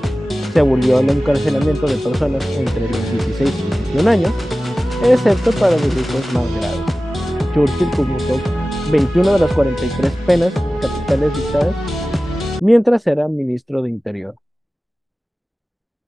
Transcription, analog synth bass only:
X:1
M:4/4
L:1/16
Q:1/4=114
K:Bmix
V:1 name="Analog synth bass" clef=bass
G,,,2 G,,2 G,,, z G,, G,, G,,, z G,, G,, G,,, z G,, z | F,,,2 F,,2 F,,, z F,, F,, F,,, z F,, F,, F,,,2 F,,2 | B,,,2 B,,2 B,,, z B,, B,, B,,, z B,, B,, B,,, z B,, z | [K:Emix] E,,2 E,,,2 E,, z E,,, E,,, E,, z E,,, E,,, E,,2 E,,,2 |
E,,2 E,,,2 E,, z E,,, E,,, E,, z E,,, E,,, E,, z E,,, z | D,,2 D,,,2 D,, z D,,, D,,, D,, z D,,, D,,, D,,2 D,,,2 |]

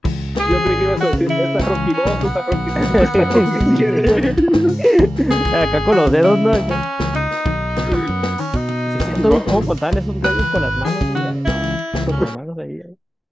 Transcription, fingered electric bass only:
X:1
M:4/4
L:1/16
Q:1/4=97
K:C#m
V:1 name="Fingered electric bass" clef=bass
C,,4 G,,,2 z C,3 C,,2 z B,,,2 z | B,,,4 F,,2 z B,,3 B,,,2 z G,,2 z | C,,4 G,,,2 z C,3 C,,2 z C,,2 z | B,,,4 F,,2 z B,,3 B,,,2 z A,,,2 z |
C,,4 G,,,2 z C,3 C,,2 z C,,2 z |]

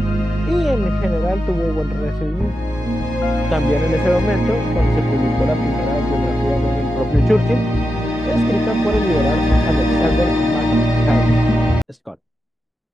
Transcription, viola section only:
X:1
M:3/4
L:1/8
Q:1/4=76
K:Abmix
V:1 name="Viola section"
[Fc]2 F E F G | E6- | E6 | E6- |
E6 |]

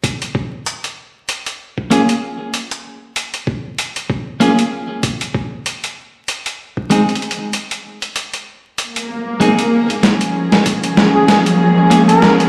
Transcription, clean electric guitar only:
X:1
M:4/4
L:1/8
Q:"Swing 16ths" 1/4=96
K:Bbm
V:1 name="Clean electric guitar"
z6 [B,DFA] z | z6 [B,DFA] z | z6 [A,CEA] z | z6 [A,CEA] z |
z6 [B,DFA] z |]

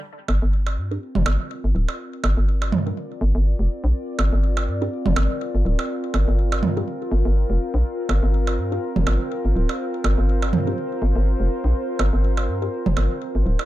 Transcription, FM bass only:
X:1
M:4/4
L:1/16
Q:"Swing 16ths" 1/4=123
K:Gm
V:1 name="FM bass" clef=bass
z2 G,,, G,,,3 G,,2 z F,,, G,,, z2 G,,, D,,, z | z2 G,,, G,,,3 G,,2 z2 G,,, G,,,2 F,,, z B,,, | z2 G,,, G,,,3 G,,2 z F,,, G,,, z2 G,,, D,,, z | z2 G,,, G,,,3 G,,2 z2 G,,, G,,,2 F,,, z B,,, |
z2 G,,, G,,,3 G,,2 z F,,, G,,, z2 G,,, D,,, z | z2 G,,, G,,,3 G,,2 z2 G,,, G,,,2 F,,, z B,,, | z2 G,,, G,,,3 G,,2 z F,,, G,,, z2 G,,, D,,, z |]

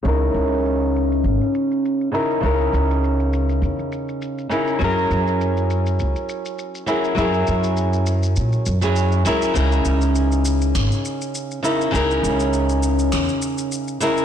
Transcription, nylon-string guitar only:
X:1
M:4/4
L:1/16
Q:"Swing 16ths" 1/4=101
K:C#dor
V:1 name="Nylon-string guitar"
[C,CDEA]12- [C,CDEA]2 [C,CDEA]2 | [C,CDEA]12- [C,CDEA]2 [C,CDEA]2 | [F,CEGA]12- [F,CEGA]2 [F,CEGA]2 | [F,CEGA]8- [F,CEGA]3 [F,CEGc]3 [F,CEGA]2 |
[C,CDEA]12- [C,CDEA]2 [C,CDEA]2 | [C,CDEA]12- [C,CDEA]2 [C,CDEA]2 |]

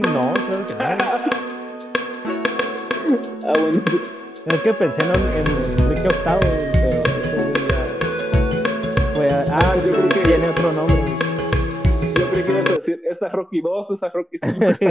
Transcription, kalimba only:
X:1
M:4/4
L:1/16
Q:"Swing 16ths" 1/4=94
K:Bmix
V:1 name="Kalimba"
z16 | z16 | z [DF] [FA] z2 [EG] z [FA] [DG] z [DF] [FA] z [GB] z [EG] | z2 [FA] [Ac] z [GB] z [Ac] z [Ac] [GB] z [Ac]2 z2 |
z [DF] [GB] z2 [EG] z [GB] [EG] z [DF] [EG] z [GB] z [EG] |]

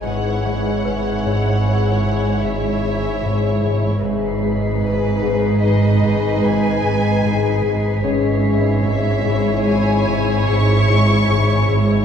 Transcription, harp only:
X:1
M:5/4
L:1/8
Q:1/4=75
K:C#dor
V:1 name="Harp" clef=bass
[G,,G,] G, G,, G,, G, G,, G,, G,, G,, G,, | G,, G, G,, G,, G, G,, G,, G,, G,, G,, | G,, G, G,, G,, G, G,, G,, G,, G,, G,, |]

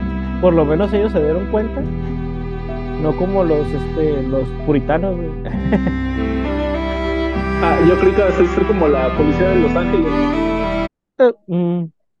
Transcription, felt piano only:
X:1
M:3/4
L:1/8
Q:1/4=100
K:C
V:1 name="Felt piano"
[C,,G] B, G e B G | E,, B, G e B G | E,, B, G e B G | C,, G,, E G E G |
C,, G,, E G E G | E,, B,, E G E G |]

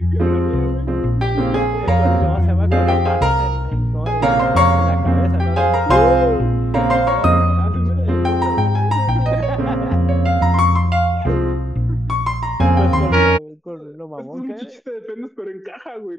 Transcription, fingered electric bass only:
X:1
M:4/4
L:1/8
Q:1/4=179
K:Fm
V:1 name="Fingered electric bass" clef=bass
F,,3 C,,3 B,,,2- | B,,,3 F,,2 E,, F,,2- | F,,3 C,,3 B,,,2- | B,,,3 F,,3 F,,2- |
F,,3 C,,3 B,,,2- | B,,,3 F,,3 F,,2- | F,,3 A,,3 B,,,2- | B,,,3 F,,3 F,,2- |
F,,3 C,,3 B,,,2- | B,,,3 F,,2 E,, F,,2 |]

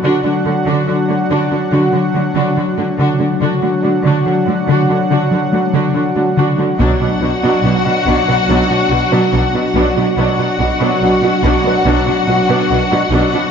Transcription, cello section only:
X:1
M:4/4
L:1/16
Q:1/4=71
K:Bm
V:1 name="Cello section" clef=bass
D, D, D, D, D, D, D, D, D, D, D, D, D, D, D, D, | D, D, D, D, D, D, D, D, D, D, D, D, D, D, D, D, | B,, B,, B,, B,, B,, B,, B,, B,, B,, B,, B,, B,, B,, B,, B,, B,, | B,, B,, B,, B,, B,, B,, B,, B,, B,, B,, B,, B,, B,, B,, B,, B,, |]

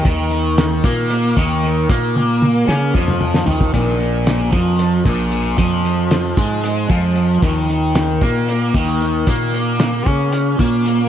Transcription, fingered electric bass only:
X:1
M:7/8
L:1/8
Q:1/4=114
K:Eb
V:1 name="Fingered electric bass" clef=bass
E,,3 B,,2 E,,2 | B,,3 _D, F,,2 E,, | B,,,3 F,,2 B,,,2 | F,,3 A,,2 F,,2 |
E,,3 B,,2 E,,2 | B,,3 _D,2 B,,2 |]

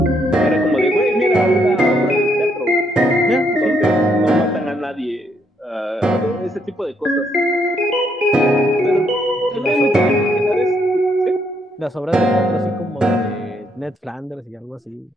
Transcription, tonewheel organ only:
X:1
M:4/4
L:1/8
Q:"Swing" 1/4=137
K:Abmix
V:1 name="Tonewheel organ"
C E2 G A G3 | F A2 z F E F2 | E4 z4 | z8 |
D F2 A _c A3 | G _c2 z A G A2 | G4 z4 | z8 |]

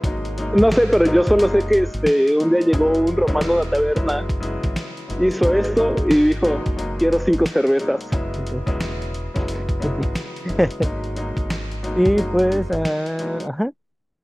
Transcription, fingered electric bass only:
X:1
M:4/4
L:1/16
Q:"Swing 16ths" 1/4=89
K:G#m
V:1 name="Fingered electric bass" clef=bass
G,,,3 G,,,4 F,,,4 G,,, z4 | F,,,3 E,,,4 F,,,4 G,,, z2 F,,, z | G,,,3 G,,,4 F,,,4 G,,, z4 | F,,,3 E,,,4 F,,,4 G,,, z2 F,,, z |
G,,,3 G,,,4 F,,,4 G,,, z4 |]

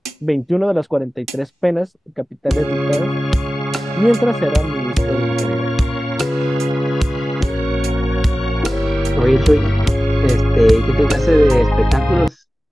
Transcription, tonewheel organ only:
X:1
M:6/8
L:1/8
Q:3/8=49
K:Db
V:1 name="Tonewheel organ"
z6 | [A,DFd]6 | [B,DFd]3 [A,DFB_c]3 | [B,DGd]3 [B,=E=Gd]3 |
[A,DFcd]3 [A,CEc]3 |]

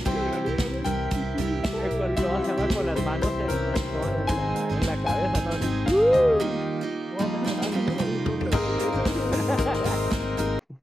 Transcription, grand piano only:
X:1
M:4/4
L:1/16
Q:"Swing 16ths" 1/4=113
K:Cphr
V:1 name="Grand piano"
[cg]6 [Bg]6 [G=e]4 | [G=e]6 [=Ec]2 [Ec]2 [DB]2 [Ec]3 z | [ca]6 [ca]6 [Af]2 [Ge]2- | [Ge]12 z4 |
[B,CEAB]2 [B,CEAB]2 [B,CEAB]2 [B,CEAB]2 [B,CEAB]2 [B,CEAB]2 [B,CEAB]2 [B,CEAB]2 |]
V:2 name="Grand piano" clef=bass
[=E,G,C]6 z8 z2 | [=E,G,C]6 [E,G,C]2 z8 | [E,A,C]2 z8 [E,A,C]2 z4 | z6 [F,G,E]6 z4 |
A,,6 z8 z2 |]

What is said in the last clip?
biografía, güey. Con, ¿Cómo se llama? Con las manos en, en, en, la, en la cabeza, ¿no? Así. ¡uh! Haciendo el helicóptero, güey.